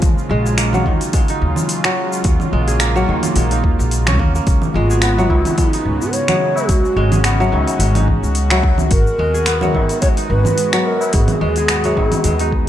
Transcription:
Already playing: analog synth pad C#3 G#3, kora A#3 D#4
0.02 upright bass D#2, analog synth pad F#3 F4, kick, open hi-hat, shaker
0.18 shaker
0.29 upright bass A#1, kora G#3
0.46 kora G#4, shaker
0.58 kora A#3, finger snap, open hi-hat, shaker
0.73 kora F#3, low conga, shaker
0.86 upright bass D#2, kora D#3, kick
1.01 open hi-hat, shaker
1.13 kora G#3, kick, open hi-hat, shaker
1.28 kora D#4, open hi-hat, shaker
1.41 upright bass D#2
1.56 low conga, shaker
1.69 open hi-hat, shaker
1.84 kora F#3, finger snap, open hi-hat, shaker
2.13 shaker
2.24 upright bass D#2, analog synth pad A#3, kick, open hi-hat, shaker
2.40 low conga, shaker
2.53 upright bass A#1, kora G#3
2.68 kora G#4, open hi-hat, shaker
2.80 kora A#3, finger snap, open hi-hat, shaker
2.96 kora F#3, shaker
3.08 upright bass D#2, kora D#3
3.23 open hi-hat, low conga, shaker
3.36 upright bass A#1, kora G#3, open hi-hat, shaker
3.51 kora D#4, open hi-hat, shaker
3.64 upright bass D#2, kick
3.79 upright bass A#1, shaker
3.91 open hi-hat, shaker
4.07 kora C#4, finger snap, open hi-hat, low conga, shaker
4.19 upright bass D#2, kora A#3, kick
4.35 kora A#3, shaker
4.47 upright bass C#2, analog synth pad C#3 G#3 B3 F#4, kick, open hi-hat, shaker
4.62 low conga, shaker
4.74 upright bass G#1, kora G#3, native american-style wooden flute F4
4.91 kora G#4, shaker
5.02 kora B3, finger snap, open hi-hat, shaker
5.17 kora F#3, tabla tin, shaker
5.30 upright bass C#2, kora D#3, kick, tabla na
5.45 open hi-hat, tabla na, tabla tin, low conga, shaker
5.57 kora G#3, native american-style wooden flute D#4, kick, open hi-hat, shaker
5.73 kora D#4, open hi-hat, shaker
5.85 upright bass C#2, tabla ge
6.01 tabla ge, shaker
6.13 native american-style wooden flute C#5, open hi-hat, shaker
6.28 kora F#3, finger snap, open hi-hat, low conga, shaker
6.41 tabla tin
6.56 tabla na, shaker
6.69 upright bass C#2, analog synth pad C#4, native american-style wooden flute F#4, kick, open hi-hat, shaker
6.85 shaker
6.96 upright bass G#1, kora G#3
7.12 kora G#4, open hi-hat, low conga, shaker
7.24 kora B3, finger snap, open hi-hat, shaker
7.40 kora F#3, tabla tin, shaker
7.52 upright bass C#2, kora D#3, tabla na
7.67 open hi-hat, tabla tin, shaker
7.79 upright bass G#1, kora G#3, open hi-hat, shaker
7.95 kora D#4, open hi-hat, low conga, shaker
8.08 kick
8.23 upright bass C#2, shaker
8.35 open hi-hat, shaker
8.50 kora F#3, finger snap, open hi-hat, tabla na, shaker
8.63 kick, tabla tin
8.78 tabla tin, low conga, shaker
8.91 upright bass G#1, analog synth pad G#3 B3, native american-style wooden flute A#4, kick, open hi-hat, shaker
9.07 shaker
9.18 upright bass D#2, kora G#3
9.34 kora G#4, shaker
9.46 kora B3, finger snap, open hi-hat, shaker
9.61 kora F#3, tabla tin, low conga, shaker
9.74 upright bass G#1, kora D#3, kick, tabla na
9.89 open hi-hat, tabla na, tabla tin, shaker
10.01 kora G#3, native american-style wooden flute C#5, kick, open hi-hat, shaker
10.17 kora D#4, open hi-hat, shaker
10.29 upright bass G#1, native american-style wooden flute B4, tabla ge
10.45 low conga, tabla ge, shaker
10.58 open hi-hat, shaker
10.73 kora F#3, finger snap, open hi-hat, shaker
10.85 native american-style wooden flute A#4, tabla tin
11.01 tabla na, shaker
11.13 upright bass G#1, native american-style wooden flute G#4, kick, open hi-hat, shaker
11.28 open hi-hat, low conga, shaker
11.41 upright bass D#2, kora G#3
11.56 kora G#4, open hi-hat, shaker
11.68 kora B3, finger snap, open hi-hat, tabla ge, shaker
11.84 kora F#3, open hi-hat, tabla tin, shaker
11.97 upright bass G#1, kora D#3, kick, tabla na
12.12 open hi-hat, tabla na, tabla tin, low conga, shaker
12.24 upright bass D#2, kora G#3, open hi-hat, shaker
12.39 kora D#4, open hi-hat, shaker
12.52 kick

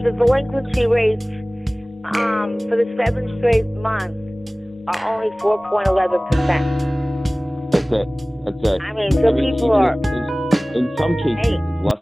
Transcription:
Already playing: fingered electric bass A#1, tine electric piano G#3 D#4 A#4 B4 F#5
0.27 fingered electric bass A1, kick, closed hi-hat
0.74 fingered electric bass G#1, kick, closed hi-hat
1.20 closed hi-hat
1.67 kick, closed hi-hat
2.11 tine electric piano G#3 D#4 A#4, finger snap, closed hi-hat
2.17 tine electric piano B4 C#5
2.60 closed hi-hat
3.06 fingered electric bass A1, kick, closed hi-hat
3.53 fingered electric bass G#1, kick, closed hi-hat
4.00 closed hi-hat
4.46 closed hi-hat
4.93 finger snap, closed hi-hat
5.18 tine electric piano C#5 A#5
5.39 fingered electric bass A#1, tine electric piano F5 C#6, closed hi-hat
5.64 tine electric piano F#5 D#6
5.85 fingered electric bass D2, tine electric piano F5 C#6, kick, closed hi-hat
6.10 tine electric piano D#5 B5
6.30 fingered electric bass C#2, tine electric piano C#3 C#4 D#4, kick, crash
6.35 tine electric piano E4 B4 F#5
6.79 closed hi-hat
7.25 fingered electric bass D#2, kick, closed hi-hat
7.72 fingered electric bass B1, snare, closed hi-hat
8.19 closed hi-hat
8.65 fingered electric bass D2, kick, closed hi-hat
9.08 tine electric piano C#3 C#4, kick, closed hi-hat
9.12 fingered electric bass C#2, tine electric piano D#4 E4 B4
9.17 tine electric piano D#5
9.58 closed hi-hat
10.04 fingered electric bass D#2, clean electric guitar G#4, kick, closed hi-hat
10.29 clean electric guitar B4
10.51 clean electric guitar C#5, snare, closed hi-hat
10.97 fingered electric bass G#1, clean electric guitar A#4, closed hi-hat
11.22 clean electric guitar G#4
11.44 fingered electric bass E2, kick, closed hi-hat
11.86 tine electric piano D#3

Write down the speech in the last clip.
the delinquency rates um, for the seventh straight month are only 4.11 percent. That's it. That's it. I mean, so I mean, people are. in, in some cases Hey. it's less